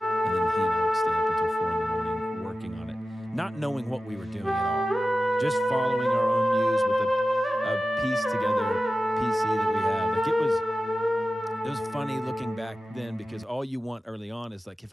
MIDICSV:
0, 0, Header, 1, 3, 480
1, 0, Start_track
1, 0, Key_signature, 0, "minor"
1, 0, Tempo, 500000
1, 12897, End_track
2, 0, Start_track
2, 0, Title_t, "Duduk"
2, 0, Program_c, 0, 69
2, 0, Note_on_c, 0, 69, 88
2, 2520, Note_off_c, 0, 69, 0
2, 4262, Note_on_c, 0, 67, 73
2, 4753, Note_on_c, 0, 71, 78
2, 4768, Note_off_c, 0, 67, 0
2, 5816, Note_on_c, 0, 72, 97
2, 5831, Note_off_c, 0, 71, 0
2, 7145, Note_on_c, 0, 74, 90
2, 7159, Note_off_c, 0, 72, 0
2, 7216, Note_on_c, 0, 72, 80
2, 7230, Note_off_c, 0, 74, 0
2, 7306, Note_on_c, 0, 74, 102
2, 7321, Note_off_c, 0, 72, 0
2, 7930, Note_on_c, 0, 71, 86
2, 7944, Note_off_c, 0, 74, 0
2, 8105, Note_on_c, 0, 72, 88
2, 8119, Note_off_c, 0, 71, 0
2, 8264, Note_on_c, 0, 69, 93
2, 8278, Note_off_c, 0, 72, 0
2, 8372, Note_on_c, 0, 71, 91
2, 8387, Note_off_c, 0, 69, 0
2, 8524, Note_on_c, 0, 69, 97
2, 8538, Note_off_c, 0, 71, 0
2, 9801, Note_off_c, 0, 69, 0
2, 9801, Note_on_c, 0, 70, 97
2, 10146, Note_off_c, 0, 70, 0
2, 10146, Note_on_c, 0, 69, 97
2, 10521, Note_off_c, 0, 69, 0
2, 10521, Note_on_c, 0, 70, 97
2, 10876, Note_off_c, 0, 70, 0
2, 10876, Note_on_c, 0, 69, 97
2, 12140, Note_off_c, 0, 69, 0
2, 12897, End_track
3, 0, Start_track
3, 0, Title_t, "Cello section"
3, 0, Program_c, 1, 48
3, 0, Note_on_c, 1, 45, 43
3, 1672, Note_off_c, 1, 45, 0
3, 1684, Note_on_c, 1, 45, 44
3, 12897, Note_off_c, 1, 45, 0
3, 12897, End_track
0, 0, End_of_file